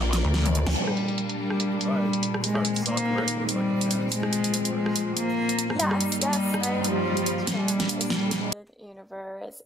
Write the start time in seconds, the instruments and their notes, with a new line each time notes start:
Already playing: wobble bass A#1, string section A#3 F4 A#4 D5
0.13 snare, closed hi-hat
0.25 wobble bass D2
0.34 snare
0.46 closed hi-hat, high tom
0.55 closed hi-hat
0.67 wobble bass D2, snare, zap
0.76 string section A#2 G3 A#3 D4, cello G3, closed hi-hat, crash
0.87 cross-stick
0.97 closed hi-hat
1.08 closed hi-hat
1.18 closed hi-hat
1.29 closed hi-hat
1.39 cello G3
1.50 cross-stick
1.60 closed hi-hat
1.81 cello G3, closed hi-hat
2.13 closed hi-hat
2.23 closed hi-hat
2.34 cross-stick
2.44 string section D#3 C4, cello G#3, closed hi-hat
2.55 cross-stick
2.65 closed hi-hat
2.76 closed hi-hat
2.86 cello A#3, closed hi-hat
2.97 closed hi-hat
3.18 cross-stick
3.28 closed hi-hat
3.49 cello G3, closed hi-hat
3.81 closed hi-hat
3.91 closed hi-hat
4.12 string section F3, cello G#3, closed hi-hat
4.23 cross-stick
4.33 closed hi-hat
4.44 closed hi-hat
4.54 closed hi-hat
4.65 closed hi-hat
4.75 cello G#3
4.86 cross-stick
4.96 closed hi-hat
5.17 cello A#3, closed hi-hat
5.49 closed hi-hat
5.59 closed hi-hat
5.70 cross-stick
5.79 string section G2 G3 A#3 D#4, cello G3, closed hi-hat
5.91 cross-stick
6.01 closed hi-hat
6.12 closed hi-hat
6.21 cello G3, closed hi-hat
6.33 closed hi-hat
6.54 cross-stick
6.63 closed hi-hat, swell
6.84 cello F3, closed hi-hat
7.17 closed hi-hat
7.26 closed hi-hat
7.47 string section A#2 G3 A#3 D4, cello G3, snare, closed hi-hat, riser
7.68 closed hi-hat
7.80 snare, closed hi-hat
7.89 closed hi-hat
8.01 closed hi-hat
8.10 cello G3, snare
8.31 snare, closed hi-hat